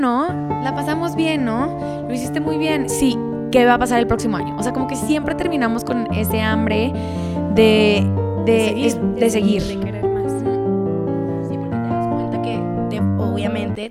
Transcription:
0.29 2.23 D3 soft
0.50 0.85 A4 medium
0.71 1.58 F4 soft
0.93 1.93 A4 soft
1.16 2.16 A3 soft
1.37 1.80 D4 soft
1.59 2.01 F4 soft
1.81 2.27 D4 soft
2.03 2.26 F4 soft
2.24 4.13 D3 soft
2.47 2.83 A#4 medium
2.68 3.53 G4 soft
2.90 3.86 A#4 soft
3.11 4.07 A#3 soft
3.32 3.74 D4 soft
3.54 3.95 G4 soft
3.75 4.17 D4 soft
3.96 4.18 G4 soft
4.17 6.05 D3 soft
4.39 4.73 A4 medium
4.59 5.44 F4 soft
4.80 5.77 A4 soft
5.02 5.99 A3 soft
5.24 5.65 D4 soft
5.45 5.87 F4 soft
5.67 6.10 D4 soft
5.88 6.10 F4 soft
6.09 7.93 F2 medium
6.30 6.64 A4 medium
6.51 7.35 D4 soft
6.71 7.65 A4 soft
6.94 7.87 A3 soft
7.15 7.54 F3 soft
7.36 7.75 D4 soft
7.56 7.97 F3 soft
7.76 7.97 D4 soft
7.96 9.78 G2 medium
8.17 8.51 A#4 medium
8.37 9.20 E4 soft
8.60 9.52 A#4 medium
8.81 9.72 A#3 soft
9.01 9.40 G3 soft
9.22 9.60 E4 medium
9.42 9.83 G3 soft
9.62 9.82 E4 medium
9.82 11.66 A2 medium
10.03 10.36 G4 medium
10.24 11.06 C#4 soft
10.46 11.39 G4 medium
10.65 11.59 G3 soft
10.86 11.27 E3 soft
11.07 11.49 C#4 medium
11.28 11.70 E3 soft
11.50 11.70 C#4 soft
11.71 12.96 A#2 medium
11.91 12.24 F4 medium
12.11 12.98 D4 soft
12.33 12.99 F4 medium
12.54 12.99 F3 soft
12.77 12.99 A#3 soft
12.98 13.66 G2 medium
13.21 13.43 A#3 soft
13.44 13.66 A#3 soft
13.44 13.66 D4 medium
13.69 13.76 A2 soft

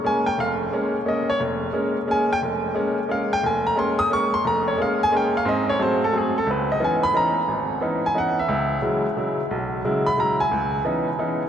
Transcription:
0.04 0.27 G#3 medium
0.04 0.27 A#3 medium
0.04 0.27 C#4 medium
0.04 0.26 G#5 medium
0.26 0.38 G5 medium
0.38 0.67 F1 medium
0.38 0.52 F5 medium
0.72 0.95 G#3 medium
0.72 0.95 A#3 medium
0.72 0.95 C#4 medium
1.05 1.28 G#3 soft
1.05 1.29 A#3 medium
1.05 1.29 C#4 medium
1.05 1.28 D#5 medium
1.30 1.40 C#5 medium
1.40 1.69 F1 medium
1.73 1.96 G#3 medium
1.73 1.96 A#3 soft
1.73 1.96 C#4 medium
2.07 2.30 G#3 medium
2.07 2.30 A#3 soft
2.07 2.30 C#4 medium
2.07 2.30 G#5 medium
2.33 2.39 G5 loud
2.42 2.71 F1 medium
2.75 2.97 G#3 medium
2.75 2.97 A#3 soft
2.75 2.98 C#4 medium
3.09 3.31 G#3 medium
3.09 3.31 A#3 soft
3.09 3.32 C#4 medium
3.09 3.31 F5 medium
3.33 3.43 G5 loud
3.43 3.72 F1 medium
3.43 3.65 G#5 medium
3.67 3.77 A#5 medium
3.76 3.99 G#3 medium
3.76 3.99 A#3 soft
3.76 3.99 C#4 medium
3.76 3.98 C6 medium
3.99 4.10 D#6 loud
4.10 4.33 G#3 medium
4.10 4.33 A#3 medium
4.10 4.33 C#4 medium
4.10 4.32 C#6 medium
4.34 4.44 C6 loud
4.45 4.73 F1 medium
4.45 4.66 A#5 medium
4.68 4.78 C#5 medium
4.78 5.00 G#3 medium
4.78 5.00 A#3 medium
4.78 5.01 C#4 medium
4.82 5.00 F5 medium
5.03 5.13 G#5 loud
5.12 5.34 G#3 medium
5.12 5.34 A#3 soft
5.12 5.34 C#4 medium
5.17 5.35 G5 medium
5.37 5.47 F5 medium
5.45 5.74 G#2 medium
5.45 5.74 C4 medium
5.45 5.68 D#5 medium
5.69 5.80 C#5 medium
5.79 6.01 F#3 medium
5.79 6.02 G#3 medium
5.79 6.02 A3 medium
5.79 6.02 C4 medium
5.79 6.01 C5 medium
6.04 6.14 A4 medium
6.12 6.35 F#3 medium
6.12 6.35 G#3 medium
6.12 6.35 A3 soft
6.12 6.36 C4 medium
6.17 6.36 G#4 medium
6.38 6.48 A4 medium
6.47 6.75 C#2 medium
6.47 6.69 B4 medium
6.72 6.81 D#5 medium
6.80 7.03 E3 medium
6.80 7.03 B3 medium
6.80 7.03 C#4 medium
6.80 7.03 D#4 medium
6.84 7.03 G#5 medium
7.03 7.14 B5 loud
7.14 7.36 E3 medium
7.14 7.36 B3 soft
7.14 7.36 C#4 soft
7.14 7.37 D#4 medium
7.14 7.79 A#5 medium
7.48 7.77 G#1 medium
7.81 8.04 E3 medium
7.81 8.04 B3 medium
7.81 8.04 C#4 medium
7.81 8.04 D#4 medium
8.06 8.16 G#5 medium
8.14 8.37 E3 medium
8.14 8.37 B3 soft
8.14 8.38 C#4 soft
8.14 8.38 D#4 medium
8.14 8.37 F#5 medium
8.39 8.81 E5 medium
8.49 8.78 C#2 medium
8.82 9.05 C#3 medium
8.82 9.05 F#3 medium
8.82 9.05 G#3 soft
8.82 9.05 E4 medium
9.17 9.39 C#3 medium
9.17 9.39 F#3 soft
9.17 9.39 G#3 soft
9.17 9.40 E4 medium
9.51 9.79 B1 medium
9.85 10.07 C#3 medium
9.85 10.07 F#3 medium
9.85 10.07 G#3 medium
9.85 10.07 E4 medium
10.06 10.18 B5 medium
10.17 10.40 C#3 medium
10.17 10.40 F#3 medium
10.17 10.40 G#3 soft
10.17 10.40 E4 medium
10.17 10.40 A#5 medium
10.40 10.82 G#5 medium
10.52 10.80 C#2 medium
10.85 11.07 E3 medium
10.85 11.08 B3 medium
10.85 11.08 C#4 soft
10.85 11.08 D#4 medium
11.19 11.41 E3 medium
11.19 11.42 B3 soft
11.19 11.42 C#4 soft
11.19 11.42 D#4 medium

